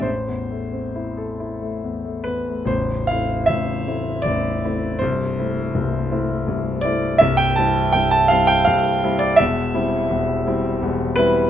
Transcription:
<<
  \new Staff \with { instrumentName = "Grand piano" } { \time 3/4 \key a \minor \tempo 4 = 82 c''2 r8 b'8 | c''8 f''8 e''4 d''4 | c''2 r8 d''8 | e''16 g''16 a''8 g''16 a''16 f''16 g''16 f''8. d''16 |
e''2 r8 b'8 | }
  \new Staff \with { instrumentName = "Grand piano" } { \time 3/4 \key a \minor a,,16 e,16 a16 c'16 e'16 a'16 e'16 a16 e,16 a16 e,16 a16 | <a,,, a,,>8 <a c' e'>8 <a,,, a,,>8 <a c' e'>8 <a,,, a,,>8 <a c' e'>8 | <c,, c,>8 <a c' e'>8 <c,, c,>8 <a c' e'>8 <c,, c,>8 <a c' e'>8 | <c,, c,>8 <g c' e'>8 <c,, c,>8 <g c' e'>8 <c,, c,>8 <g c' e'>8 |
<e,, e,>8 <g c' e'>8 <e,, e,>8 <g c' e'>8 <e,, e,>8 <g c' e'>8 | }
>>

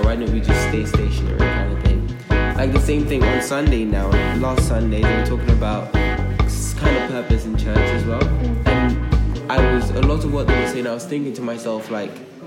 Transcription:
<<
  \new Staff \with { instrumentName = "Upright piano" } { \time 4/4 \key gis \minor \tempo 4 = 66 r8 <dis' fis' gis' b'>16 r8. <dis' fis' gis' b'>16 r8. <dis' fis' gis' b'>16 r8. <dis' fis' gis' b'>16 r16 | r8 <dis' fis' gis' b'>16 r8. <dis' fis' gis' b'>16 r8. <dis' fis' gis' b'>16 <gis' b'>16 r8 <dis' fis' gis' b'>16 <gis' b'>16 | r8 <dis' fis' gis' b'>16 r8. <dis' fis' gis' b'>16 r8. <dis' fis' gis' b'>16 <gis' b'>16 r8 <dis' fis' gis' b'>16 <gis' b'>16 | }
  \new Staff \with { instrumentName = "Clean electric guitar" } { \time 4/4 \key gis \minor r8 <b fis' gis'>8 r8 <b fis' gis'>8 r8 <b fis' gis'>8 r8 <b fis' gis'>8 | r8 <b fis' gis'>8 r8 <b fis' gis'>8 r8 <b fis' gis'>8 r8 <b fis' gis'>8 | r8 <b fis' gis'>8 r8 <b fis' gis'>8 r8 <b fis' gis'>8 r8 <b fis' gis'>8 | }
  \new Staff \with { instrumentName = "Clean electric guitar" } { \clef bass \time 4/4 \key gis \minor r8 cis16 dis16 dis16 r16 b,16 r8 b,16 dis16 r8 b,16 gis,16 r16 | r8 cis16 dis16 dis16 r16 b,16 r8 b,16 dis16 r4 r16 | r8 cis16 dis16 dis16 r16 b,16 r8 b,16 dis16 r8 b,16 gis,16 r16 | }
  \new Staff \with { instrumentName = "Fingered electric bass" } { \clef bass \time 4/4 \key gis \minor r16 gis,,16 fis,,8 b,,8 ais,,8 gis,,16 r16 gis,,16 fis,,16 gis,,8 r8 | r16 gis,,16 fis,,8 b,,8 ais,,8 gis,,16 r16 gis,,16 fis,,16 gis,,8 r8 | r16 gis,,16 fis,,8 b,,8 ais,,8 gis,,16 r16 gis,,16 fis,,16 gis,,8 r8 | }
  \new DrumStaff \with { instrumentName = "Drums" } \drummode { \time 4/4 <hh bd>16 hh16 <hh bd>16 hh16 <hh bd ss>16 hh16 <hh bd>8 <hh bd>16 hh16 <hh bd>8 <hh bd ss>16 hh16 <hh bd>16 hh16 | <hh bd>8 <hh bd>16 hh16 <hh bd ss>16 hh16 <hh bd>16 hh16 <hh bd ss>16 hh16 <hh bd>16 hh16 <hh bd ss>8 <hho bd>8 | <hh bd>8 <hh bd>16 hh16 <hh bd ss>16 hh16 <hh bd>16 hh16 <hh bd ss>16 hh16 <hh bd>16 hh16 <hh bd ss>8 <hho bd>8 | }
>>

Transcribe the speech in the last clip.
Why don't we just stay stationary kind of thing? Like the same thing on Sunday now. Last Sunday they were talking about kind of purpose in church as well, mm. and I was a lot of what they were saying. I was thinking to myself like,